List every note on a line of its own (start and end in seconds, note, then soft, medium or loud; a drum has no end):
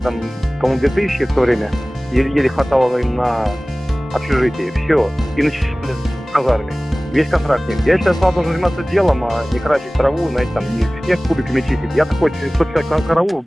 0.00 0.17 D2 medium
0.00 1.29 D3 medium
0.00 0.21 C4 medium
0.00 0.43 F4 medium
0.00 1.33 C5 medium
0.00 kick medium
0.00 snare loud
0.00 closed hi-hat medium
0.22 0.40 A2 medium
0.22 0.65 C4 medium
0.22 open hi-hat medium
0.43 0.67 D3 medium
0.43 0.86 F4 medium
0.43 kick loud
0.43 closed hi-hat medium
0.64 1.02 D2 medium
0.64 1.08 C4 soft
0.64 open hi-hat medium
0.87 1.50 F4 medium
0.87 kick loud
0.87 snare medium
0.87 closed hi-hat medium
1.08 1.27 C2 medium
1.08 3.06 C4 medium
1.08 open hi-hat medium
1.29 1.48 D2 medium
1.29 3.02 D3 medium
1.29 kick medium
1.29 crash medium
1.51 1.88 D2 medium
1.51 1.94 F4 medium
1.51 open hi-hat medium
1.73 2.37 C5 medium
1.73 kick medium
1.73 snare loud
1.73 closed hi-hat medium
1.95 2.16 C2 medium
1.95 2.59 F4 medium
1.95 open hi-hat medium
2.16 2.35 A1 medium
2.16 3.88 A3 medium
2.16 kick medium
2.16 closed hi-hat medium
2.37 2.75 E2 medium
2.37 2.81 C5 medium
2.37 open hi-hat medium
2.59 3.24 F4 medium
2.59 kick loud
2.59 snare loud
2.59 closed hi-hat medium
2.81 3.46 C5 medium
2.81 open hi-hat medium
3.03 3.21 D2 medium
3.03 4.75 D3 medium
3.03 kick loud
3.03 closed hi-hat medium
3.24 3.61 D2 medium
3.24 3.67 F4 medium
3.24 open hi-hat medium
3.46 4.11 C5 medium
3.46 kick loud
3.46 snare loud
3.46 closed hi-hat medium
3.68 3.87 D2 medium
3.68 4.32 F4 medium
3.68 open hi-hat medium
3.89 4.08 D3 medium
3.89 4.80 A3 medium
3.89 kick loud
3.89 closed hi-hat medium
4.10 4.30 D2 medium
4.10 4.54 C5 medium
4.10 open hi-hat medium
4.32 4.55 D2 medium
4.32 4.97 F4 soft
4.32 kick loud
4.32 snare loud
4.32 closed hi-hat medium
4.54 4.73 E2 medium
4.54 5.18 C5 medium
4.54 open hi-hat medium
4.75 4.94 D2 loud
4.75 6.48 D3 medium
4.75 kick loud
4.75 closed hi-hat medium
4.97 5.41 D2 loud
4.97 5.40 F4 medium
4.97 open hi-hat medium
5.19 5.84 C5 medium
5.19 kick loud
5.19 snare medium
5.19 closed hi-hat medium
5.40 5.60 C2 medium
5.40 6.05 F4 soft
5.40 open hi-hat medium
5.61 5.81 F1 medium
5.61 7.34 A#3 medium
5.61 kick loud
5.61 closed hi-hat medium
5.83 6.21 C2 loud
5.83 6.27 C5 medium
5.83 open hi-hat medium
6.05 6.70 F4 medium
6.05 kick loud
6.05 snare loud
6.05 closed hi-hat medium
6.27 6.92 C5 medium
6.27 open hi-hat medium
6.49 6.67 D2 medium
6.49 8.21 D3 medium
6.49 kick medium
6.49 closed hi-hat medium
6.70 7.07 D2 loud
6.70 7.13 F4 medium
6.70 open hi-hat medium
6.92 7.57 C5 medium
6.92 kick loud
6.92 snare loud
6.92 closed hi-hat medium
7.13 7.37 D2 medium
7.13 7.78 F4 medium
7.13 open hi-hat medium
7.35 7.54 D3 medium
7.35 8.26 A#3 medium
7.35 kick loud
7.35 snare medium
7.57 7.76 D2 medium
7.57 8.00 C5 medium
7.69 snare medium
7.79 7.97 D2 medium
7.79 8.87 F4 medium
7.79 kick loud
7.79 snare medium
8.01 8.19 E2 medium
8.01 8.22 C5 medium
8.01 snare medium
8.11 snare medium
8.22 8.59 D2 loud
8.22 9.95 D3 medium
8.22 8.65 C5 medium
8.22 kick loud
8.22 crash medium
8.44 9.51 C4 medium
8.44 open hi-hat medium
8.65 8.84 C2 medium
8.65 9.30 C5 medium
8.65 kick loud
8.65 snare loud
8.65 closed hi-hat medium
8.87 9.15 F2 medium
8.87 9.73 F4 medium
8.87 open hi-hat medium
9.08 10.81 A3 medium
9.08 kick loud
9.08 closed hi-hat medium
9.30 9.67 D2 loud
9.30 9.95 C5 medium
9.30 open hi-hat medium
9.52 10.16 C4 medium
9.52 kick loud
9.52 snare loud
9.52 closed hi-hat medium
9.74 10.60 F4 medium
9.74 open hi-hat medium
9.95 10.32 D2 loud
9.95 11.68 D3 medium
9.95 10.38 C5 medium
9.95 kick loud
9.95 closed hi-hat medium
10.17 11.25 C4 medium
10.17 open hi-hat medium
10.38 10.57 A1 medium
10.38 11.03 C5 medium
10.38 kick loud
10.38 snare loud
10.38 closed hi-hat medium
10.60 10.88 C2 loud
10.60 11.46 F4 medium
10.60 open hi-hat medium
10.81 11.73 A3 medium
10.81 kick loud
10.81 closed hi-hat medium
11.03 11.21 D2 loud
11.03 11.69 C5 medium
11.03 open hi-hat medium
11.25 11.43 A1 loud
11.25 11.89 C4 medium
11.25 kick loud
11.25 snare loud
11.25 closed hi-hat medium
11.46 11.65 C2 medium
11.46 12.33 F4 medium
11.46 open hi-hat medium
11.68 12.05 D2 loud
11.68 13.16 D3 medium
11.68 12.10 A#4 medium
11.68 kick loud
11.68 closed hi-hat medium
11.90 12.97 C4 medium
11.90 open hi-hat medium
12.11 12.30 C2 medium
12.11 12.75 A#4 medium
12.11 kick loud
12.11 snare loud
12.11 closed hi-hat medium
12.33 12.61 F2 medium
12.33 13.16 F4 medium
12.33 open hi-hat medium
12.54 13.16 A#3 medium
12.54 kick loud
12.54 closed hi-hat medium
12.76 13.13 D2 loud
12.76 13.16 A#4 medium
12.76 open hi-hat medium
12.97 13.16 C4 medium
12.97 kick loud
12.97 snare loud
12.97 closed hi-hat medium